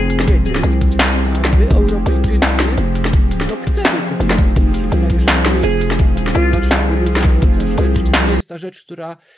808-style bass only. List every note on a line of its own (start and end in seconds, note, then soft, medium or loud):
0.00 0.62 F1 loud
0.63 1.69 C2 loud
1.71 2.05 F1 medium
2.06 2.76 C2 loud
2.78 3.48 F1 loud
4.20 4.55 F1 loud
4.56 4.91 F1 loud
4.92 5.62 C2 loud
5.64 6.14 F1 loud
6.14 6.34 E1 loud
6.35 7.41 C2 loud
7.42 7.77 F1 medium
7.78 8.40 C2 loud